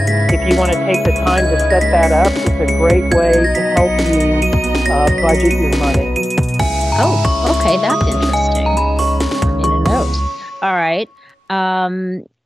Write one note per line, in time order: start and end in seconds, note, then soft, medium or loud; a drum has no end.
0.00 0.27 G#2 loud
0.00 0.73 C#3 loud
0.00 3.08 C#4 medium
0.00 3.08 E4 medium
0.00 3.08 B4 medium
0.00 1.34 E5 loud
0.07 0.92 G#3 medium
0.07 0.24 B6 medium
0.07 closed hi-hat medium
0.29 0.71 C#2 loud
0.29 1.14 C#4 medium
0.29 0.90 C#7 medium
0.29 kick loud
0.29 closed hi-hat medium
0.51 snare loud
0.51 closed hi-hat soft
0.58 closed hi-hat medium
0.65 closed hi-hat medium
0.72 1.36 C#3 medium
0.72 closed hi-hat medium
0.94 1.80 G#3 medium
0.94 1.35 D#7 medium
0.94 closed hi-hat medium
1.05 2.32 C#2 loud
1.05 kick medium
1.16 2.02 C#4 medium
1.16 closed hi-hat medium
1.27 snare loud
1.38 1.58 C#3 medium
1.38 2.21 D#5 loud
1.38 1.68 G#6 loud
1.38 closed hi-hat medium
1.59 2.44 C#3 medium
1.59 closed hi-hat medium
1.70 1.79 A#6 medium
1.81 2.66 G#3 medium
1.81 1.98 B6 medium
1.81 closed hi-hat medium
2.03 2.89 C#4 medium
2.03 2.64 C#7 medium
2.03 open hi-hat medium
2.25 3.08 C#5 loud
2.25 snare loud
2.25 closed hi-hat medium
2.36 snare loud
2.46 2.88 C#2 loud
2.46 3.11 C#3 medium
2.46 kick loud
2.46 closed hi-hat medium
2.68 3.12 G#3 medium
2.68 3.09 C#7 medium
2.68 closed hi-hat medium
2.90 3.11 C#2 loud
2.90 3.12 C#4 medium
2.90 kick medium
2.90 closed hi-hat medium
3.12 3.53 B1 loud
3.12 3.32 B2 medium
3.12 6.56 B3 medium
3.12 6.56 D#5 loud
3.12 4.82 D#5 loud
3.12 6.56 A#5 medium
3.12 3.42 G#6 loud
3.12 kick loud
3.12 closed hi-hat medium
3.33 4.19 B2 medium
3.33 closed hi-hat medium
3.44 3.53 A#6 medium
3.55 4.41 F#3 medium
3.55 3.72 B6 medium
3.55 closed hi-hat medium
3.77 4.50 B1 loud
3.77 4.62 B3 medium
3.77 4.38 C#7 medium
3.77 kick loud
3.77 closed hi-hat medium
3.99 snare loud
3.99 closed hi-hat soft
4.06 closed hi-hat medium
4.13 closed hi-hat medium
4.20 4.85 B2 medium
4.20 closed hi-hat medium
4.42 5.28 F#3 medium
4.42 4.83 D#7 medium
4.42 closed hi-hat medium
4.53 5.05 B1 loud
4.53 kick medium
4.64 5.50 B3 medium
4.64 closed hi-hat medium
4.75 snare loud
4.86 5.06 B2 medium
4.86 5.69 C#5 loud
4.86 5.16 A#6 loud
4.86 closed hi-hat medium
5.07 5.91 B1 loud
5.07 5.93 B2 medium
5.07 kick medium
5.07 closed hi-hat medium
5.18 5.27 B6 medium
5.29 6.15 F#3 medium
5.29 5.46 C#7 medium
5.29 closed hi-hat medium
5.34 closed hi-hat medium
5.40 closed hi-hat medium
5.45 closed hi-hat medium
5.50 6.36 B3 medium
5.50 6.12 D#7 medium
5.50 closed hi-hat medium
5.72 6.55 B4 medium
5.72 snare loud
5.72 closed hi-hat medium
5.83 snare loud
5.94 6.15 B1 loud
5.94 6.59 B2 medium
5.94 kick loud
5.94 closed hi-hat medium
6.16 6.60 F#3 medium
6.16 6.57 D#7 medium
6.16 closed hi-hat soft
6.23 closed hi-hat medium
6.30 closed hi-hat medium
6.38 6.59 B2 loud
6.38 6.59 B3 medium
6.38 kick medium
6.38 closed hi-hat medium
6.43 closed hi-hat medium
6.49 closed hi-hat medium
6.54 closed hi-hat soft
6.59 6.94 C#2 loud
6.59 6.80 C#3 medium
6.59 8.29 E5 loud
6.59 6.90 G#5 loud
6.59 kick loud
6.59 closed hi-hat medium
6.59 crash loud
6.59 downlifter medium
6.81 7.67 C#3 medium
6.81 closed hi-hat medium
6.92 7.23 G#2 loud
6.92 7.01 A#5 medium
7.03 7.88 G#3 medium
7.03 7.20 B5 medium
7.03 closed hi-hat medium
7.25 7.66 C#2 loud
7.25 8.10 C#4 medium
7.25 7.86 C#6 medium
7.25 kick loud
7.25 closed hi-hat medium
7.46 snare loud
7.46 closed hi-hat soft
7.54 closed hi-hat medium
7.61 closed hi-hat medium
7.68 8.32 C#3 medium
7.68 closed hi-hat medium
7.90 8.75 G#3 medium
7.90 8.31 D#6 medium
7.90 closed hi-hat medium
8.01 9.27 C#2 loud
8.01 kick medium
8.12 8.98 C#4 medium
8.12 closed hi-hat medium
8.22 snare loud
8.33 8.53 C#3 loud
8.33 9.16 D#5 loud
8.33 8.64 G#5 loud
8.33 closed hi-hat medium
8.55 9.41 C#3 medium
8.55 closed hi-hat medium
8.66 8.74 A#5 medium
8.77 9.62 G#3 medium
8.77 8.94 B5 medium
8.77 closed hi-hat medium
8.99 9.86 C#4 loud
8.99 9.60 C#6 medium
8.99 open hi-hat medium
9.20 9.82 C#5 medium
9.20 snare loud
9.20 closed hi-hat medium
9.31 snare loud
9.42 9.84 C#2 loud
9.42 9.84 C#3 medium
9.42 kick loud
9.42 closed hi-hat medium
9.64 9.84 G#3 medium
9.64 9.84 C#6 medium
9.64 closed hi-hat medium
9.86 10.26 C#2 loud
9.86 10.06 C#3 medium
9.86 10.06 E3 medium
9.86 10.06 G#3 medium
9.86 10.06 B3 medium
9.86 10.06 C#5 medium
9.86 10.06 C#6 medium
9.86 kick loud
9.86 crash medium